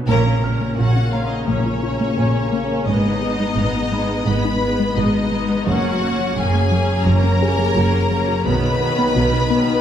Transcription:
0.00 0.11 F#5 soft
0.08 0.67 A#1 medium
0.08 0.67 A#2 medium
0.08 2.84 C#3 medium
0.08 2.83 A#3 medium
0.08 0.19 A#3 medium
0.08 0.41 C#4 medium
0.08 0.74 A#4 medium
0.08 0.74 A#5 medium
0.26 0.37 C#4 medium
0.44 0.78 C#4 soft
0.44 0.54 A#4 medium
0.44 2.49 F6 soft
0.61 0.72 A#3 medium
0.77 1.37 A#1 medium
0.77 1.37 A#2 medium
0.77 1.12 C#4 soft
0.77 0.89 F4 soft
0.77 1.13 F#4 soft
0.77 1.12 F#5 medium
0.96 1.06 C#4 medium
1.12 1.24 A#3 medium
1.12 1.47 C#4 soft
1.12 1.30 F4 soft
1.12 1.30 F5 medium
1.12 3.18 A#5 soft
1.30 1.48 D#4 soft
1.30 1.48 D#5 medium
1.46 2.07 A#1 medium
1.46 2.07 A#2 medium
1.46 1.59 A#3 medium
1.46 2.87 C#4 medium
1.46 1.82 C#4 soft
1.46 2.84 C#5 medium
1.66 1.76 F4 medium
1.83 2.17 C#4 soft
1.83 1.94 F4 medium
2.01 2.11 A#3 medium
2.17 2.76 A#1 medium
2.17 2.77 A#2 medium
2.17 2.51 C#4 soft
2.17 2.28 A#4 medium
2.17 4.23 G#5 soft
2.35 2.46 C#4 soft
2.53 2.63 A#3 medium
2.53 2.87 C#4 soft
2.70 2.80 A#4 soft
2.87 3.46 G#1 medium
2.87 3.46 G#2 medium
2.87 2.98 G#3 medium
2.87 3.21 G#3 soft
2.87 5.63 G#3 medium
2.87 3.21 B3 soft
2.87 5.67 B3 medium
2.87 4.27 D#4 medium
2.87 4.24 D#5 medium
3.05 3.15 B3 medium
3.22 3.56 G#3 soft
3.22 3.56 B3 soft
3.22 3.33 G#4 medium
3.40 3.50 G#3 medium
3.57 4.16 G#1 medium
3.57 4.16 G#2 medium
3.57 3.90 G#3 soft
3.57 3.91 B3 soft
3.57 3.68 D#4 medium
3.75 3.85 B3 medium
3.92 4.25 G#3 soft
3.92 4.03 G#3 medium
3.92 4.25 B3 soft
3.92 5.98 B5 soft
4.26 4.86 G#1 medium
4.26 4.86 G#2 medium
4.26 4.60 G#3 soft
4.26 4.38 G#3 medium
4.26 4.60 B3 soft
4.26 4.95 B4 medium
4.26 4.97 B5 medium
4.45 4.55 D#4 medium
4.61 4.95 G#3 soft
4.61 4.95 B3 soft
4.61 4.73 D#4 medium
4.80 4.90 G#3 medium
4.96 5.55 G#1 medium
4.96 5.56 G#2 medium
4.96 5.31 G#3 soft
4.96 5.31 B3 soft
4.96 5.65 D#4 medium
4.96 5.08 G#4 soft
4.96 5.67 D#5 medium
5.14 5.25 B3 soft
5.32 5.66 G#3 soft
5.32 5.42 G#3 medium
5.32 5.66 B3 soft
5.50 5.60 G#4 soft
5.66 6.25 F#1 medium
5.66 6.25 F#2 medium
5.66 5.77 F#3 medium
5.66 9.81 F#3 medium
5.66 6.01 A#3 medium
5.66 8.29 C#4 medium
5.66 6.01 C#4 medium
5.66 6.37 F#4 medium
5.66 6.35 F#5 medium
5.84 5.94 A#3 medium
6.02 6.36 A#3 soft
6.02 6.36 C#4 soft
6.02 6.12 F#4 soft
6.19 6.30 F#3 medium
6.36 6.95 F#1 medium
6.36 6.95 F#2 medium
6.36 6.71 A#3 soft
6.36 6.47 C#4 medium
6.36 6.71 C#4 soft
6.36 7.05 G#4 medium
6.36 7.06 G#5 medium
6.54 6.65 A#3 medium
6.72 6.82 F#3 medium
6.72 7.06 A#3 soft
6.72 7.06 C#4 soft
7.06 7.65 F#1 medium
7.06 7.65 F#2 medium
7.06 7.17 F#3 medium
7.06 7.40 A#3 soft
7.06 7.40 C#4 medium
7.06 8.46 A#4 medium
7.06 8.46 A#5 medium
7.24 7.34 C#4 medium
7.41 7.75 A#3 soft
7.41 7.75 C#4 soft
7.41 7.52 C#4 medium
7.41 9.47 G#4 soft
7.41 9.47 G#5 soft
7.58 7.69 F#3 medium
7.75 8.34 F#1 medium
7.75 8.35 F#2 medium
7.75 8.10 A#3 medium
7.75 8.10 C#4 soft
7.75 7.86 F#4 medium
7.93 8.04 A#3 soft
8.11 8.21 F#3 medium
8.11 8.45 A#3 soft
8.11 8.45 C#4 soft
8.28 8.38 F#4 medium
8.45 9.04 B1 medium
8.45 9.05 B2 medium
8.45 8.79 D#3 medium
8.45 8.56 B3 medium
8.45 8.79 B3 medium
8.45 9.81 D#4 medium
8.45 9.81 B4 medium
8.45 9.81 B5 medium
8.63 8.74 D#4 medium
8.81 9.15 D#3 medium
8.81 9.14 B3 soft
8.81 8.91 B4 medium
8.99 9.09 B3 medium
9.15 9.74 B1 medium
9.15 9.75 B2 medium
9.15 9.49 D#3 medium
9.15 9.49 B3 medium
9.15 9.26 F#4 medium
9.33 9.44 D#4 medium
9.50 9.81 D#3 soft
9.50 9.81 B3 medium
9.50 9.61 B3 medium

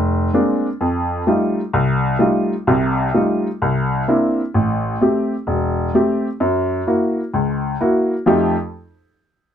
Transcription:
0.00 0.27 F1 medium
0.34 0.66 G#3 medium
0.34 0.66 A#3 soft
0.34 0.66 C4 soft
0.34 0.66 D4 medium
0.81 1.21 F2 medium
1.27 1.59 G3 soft
1.27 1.59 A3 soft
1.27 1.60 D#4 soft
1.27 1.60 F4 medium
1.73 2.14 C2 medium
2.19 2.52 G3 medium
2.19 2.52 A3 soft
2.19 2.52 D#4 soft
2.19 2.52 F4 medium
2.67 3.07 C2 medium
2.67 3.08 C3 medium
3.14 3.46 G3 soft
3.14 3.46 A3 soft
3.14 3.46 D#4 soft
3.14 3.47 F4 medium
3.62 4.01 C2 medium
4.08 4.40 A#3 medium
4.08 4.40 C4 medium
4.08 4.40 D4 soft
4.08 4.40 E4 medium
4.54 4.94 A1 medium
5.01 5.33 A3 soft
5.01 5.33 C4 soft
5.01 5.34 G4 medium
5.47 5.87 E1 medium
5.94 6.26 A3 medium
5.94 6.27 C4 soft
5.94 6.27 G4 medium
6.40 6.81 F#2 medium
6.87 7.20 A#3 medium
6.87 7.19 E4 soft
6.87 7.20 F#4 medium
7.34 7.74 C#2 medium
7.81 8.13 A#3 medium
7.81 8.13 E4 soft
7.81 8.13 F#4 medium
8.26 8.54 F2 medium
8.26 8.54 F3 medium
8.26 8.54 A3 medium
8.26 8.55 D#4 medium
8.26 8.55 G4 medium

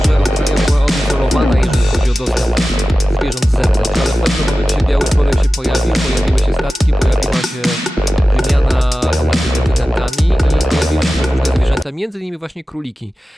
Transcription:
0.00 1.69 C3 medium
0.00 1.69 C4 medium
0.00 1.69 D#5 medium
0.00 1.69 G5 medium
0.04 0.24 G2 loud
0.04 kick loud
0.04 closed hi-hat medium
0.25 0.66 G1 loud
0.25 cross-stick medium
0.25 closed hi-hat medium
0.36 closed hi-hat soft
0.47 closed hi-hat medium
0.57 snare soft
0.57 closed hi-hat soft
0.68 kick loud
0.68 cross-stick medium
0.68 open hi-hat loud
0.89 1.29 G1 loud
0.89 snare loud
0.89 closed hi-hat medium
1.10 cross-stick medium
1.10 closed hi-hat medium
1.31 1.72 A#1 loud
1.31 closed hi-hat medium
1.31 high tom medium
1.42 high tom medium
1.52 kick medium
1.63 cross-stick medium
1.63 closed hi-hat medium
1.63 mid tom medium
1.73 2.04 G1 loud
1.73 kick loud
1.73 closed hi-hat medium
1.73 crash loud
1.95 kick loud
1.95 cross-stick medium
1.95 closed hi-hat medium
2.05 closed hi-hat soft
2.16 closed hi-hat medium
2.26 2.67 A#1 loud
2.26 closed hi-hat soft
2.37 cross-stick medium
2.37 open hi-hat loud
2.58 snare loud
2.58 closed hi-hat medium
2.69 3.13 G1 loud
2.79 closed hi-hat medium
2.90 kick medium
3.00 closed hi-hat medium
3.13 3.30 F#1 loud
3.21 cross-stick medium
3.32 closed hi-hat medium
3.37 closed hi-hat medium
3.42 kick loud
3.42 closed hi-hat medium
3.53 3.62 G1 medium
3.64 3.94 G1 loud
3.64 kick loud
3.64 cross-stick medium
3.64 closed hi-hat medium
3.74 closed hi-hat soft
3.85 closed hi-hat medium
3.95 4.36 A#1 loud
3.95 snare soft
3.95 closed hi-hat soft
4.06 cross-stick soft
4.06 open hi-hat medium
4.27 snare loud
4.27 closed hi-hat medium
4.38 4.82 G1 loud
4.48 cross-stick medium
4.48 closed hi-hat medium
4.69 closed hi-hat medium
4.80 4.99 F#1 loud
4.80 kick medium
5.01 5.10 A#1 loud
5.01 cross-stick medium
5.01 closed hi-hat medium
5.06 closed hi-hat medium
5.11 5.42 G1 loud
5.11 kick loud
5.11 closed hi-hat medium
5.33 kick loud
5.33 cross-stick medium
5.33 closed hi-hat medium
5.43 closed hi-hat soft
5.54 closed hi-hat medium
5.64 6.05 A#1 loud
5.64 closed hi-hat soft
5.75 cross-stick medium
5.75 open hi-hat medium
5.96 snare loud
5.96 closed hi-hat medium
6.07 6.68 G1 loud
6.17 closed hi-hat medium
6.28 kick medium
6.38 closed hi-hat medium
6.59 cross-stick medium
6.70 closed hi-hat medium
6.75 closed hi-hat medium
6.80 kick loud
6.80 closed hi-hat medium
6.91 7.00 G1 loud
7.02 7.32 G1 loud
7.02 kick loud
7.02 cross-stick medium
7.02 closed hi-hat medium
7.12 closed hi-hat soft
7.23 closed hi-hat medium
7.33 snare soft
7.33 closed hi-hat soft
7.44 cross-stick medium
7.44 open hi-hat medium
7.65 snare loud
7.65 closed hi-hat medium
7.86 cross-stick medium
7.86 closed hi-hat medium
7.97 8.48 G1 loud
8.07 closed hi-hat medium
8.18 kick medium
8.39 cross-stick medium
8.39 closed hi-hat soft
8.44 closed hi-hat medium
8.49 8.80 C2 loud
8.49 kick loud
8.49 closed hi-hat medium
8.71 kick loud
8.71 cross-stick medium
8.71 closed hi-hat medium
8.81 closed hi-hat soft
8.92 closed hi-hat medium
9.02 9.43 D#2 loud
9.02 closed hi-hat soft
9.13 cross-stick medium
9.13 open hi-hat medium
9.34 snare loud
9.34 closed hi-hat medium
9.45 10.06 C2 loud
9.55 closed hi-hat medium
9.66 kick medium
9.76 closed hi-hat medium
9.97 cross-stick medium
10.08 closed hi-hat soft
10.13 closed hi-hat medium
10.18 kick loud
10.18 closed hi-hat medium
10.29 10.38 C2 loud
10.40 10.70 C2 loud
10.40 kick loud
10.40 cross-stick medium
10.40 closed hi-hat medium
10.50 closed hi-hat soft
10.61 closed hi-hat medium
10.71 11.12 D#2 loud
10.71 snare soft
10.71 closed hi-hat soft
10.82 cross-stick medium
10.82 open hi-hat medium
11.03 snare loud
11.03 closed hi-hat medium
11.14 11.58 C2 loud
11.24 cross-stick medium
11.24 closed hi-hat medium
11.45 closed hi-hat medium
11.56 11.75 B1 loud
11.56 kick medium
11.77 11.82 D#2 loud
11.77 cross-stick medium
11.77 closed hi-hat soft

